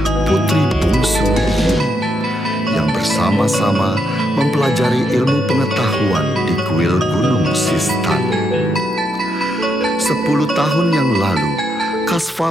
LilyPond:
<<
  \new Staff \with { instrumentName = "Synth bell" } { \time 4/4 \key a \lydian \tempo 4 = 138 <dis'' dis'''>8 <dis'' dis'''>8 <cis'' cis'''>8 <cis'' cis'''>8 <b'' b'''>8 <a'' a'''>8 <gis'' gis'''>8 r8 | <b'' b'''>8 <a'' a'''>8 <b'' b'''>8 <b'' b'''>8 <cis'' cis'''>8 <a'' a'''>8 <b'' b'''>8 r8 | <cis'' cis'''>8 <cis'' cis'''>8 <b'' b'''>8 <b'' b'''>8 <a'' a'''>8 <gis'' gis'''>8 <a'' a'''>8 r8 | <cis'' cis'''>8 <b'' b'''>8 <cis'' cis'''>8 <cis'' cis'''>8 <dis'' dis'''>8 <b'' b'''>8 <cis'' cis'''>8 r8 |
<dis'' dis'''>8 <dis'' dis'''>8 <cis'' cis'''>8 <cis'' cis'''>8 <b'' b'''>8 <a'' a'''>8 <gis'' gis'''>8 r8 | <b'' b'''>8 <a'' a'''>8 <b'' b'''>8 <b'' b'''>8 <cis'' cis'''>8 <a'' a'''>8 <b'' b'''>8 r8 | <cis'' cis'''>8 <cis'' cis'''>8 <b'' b'''>8 <b'' b'''>8 <a'' a'''>8 <gis'' gis'''>8 <a'' a'''>8 r8 | }
  \new Staff \with { instrumentName = "Soft synth lead" } { \time 4/4 \key a \lydian gis''4. dis''2~ dis''8 | r1 | r1 | r1 |
r1 | r1 | r1 | }
  \new Staff \with { instrumentName = "Analog synth pad" } { \time 4/4 \key a \lydian << { b'1 | b'1~ | b'1~ | b'1~ |
b'1 | b'1~ | b'1 | } \\ { <gis dis' fis'>1 | <a cis' e'>1~ | <a cis' e'>1 | <gis dis' fis'>1~ |
<gis dis' fis'>1 | <a cis' e'>1~ | <a cis' e'>1 | } >> }
  \new Staff \with { instrumentName = "Clean electric guitar" } { \clef bass \time 4/4 \key a \lydian <gis, dis fis>8 fis8 b8 gis8 gis,8 fis8 gis,8 dis8 | a,8 e8 b8 a8 a,8 e8 a,8 cis8 | a,8 e8 b8 a8 a,8 e8 a,8 cis8 | gis,8 fis8 b8 gis8 gis,8 fis8 gis,8 dis8 |
gis,8 fis8 b8 gis8 gis,8 fis8 gis,8 dis8 | r1 | r1 | }
  \new Staff \with { instrumentName = "808-style bass" } { \clef bass \time 4/4 \key a \lydian gis,,8 gis,4 gis,,16 gis,,2~ gis,,16 | r1 | r1 | r1 |
r1 | r1 | r1 | }
  \new DrumStaff \with { instrumentName = "Drums" } \drummode { \time 4/4 hh4 hh8 bd16 <hh bd>16 hh16 ss8 hh16 <hh sn>16 sn16 sn16 <hh sn>16 | r4 r4 r4 r4 | r4 r4 r4 r4 | r4 r4 r4 r4 |
r4 r4 r4 r4 | r4 r4 r4 r4 | r4 r4 r4 r4 | }
>>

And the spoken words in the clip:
putri bungsu Yim, yang bersama-sama mempelajari ilmu pengetahuan di kuil Gunung Sistan. Sepuluh tahun yang lalu, Kasva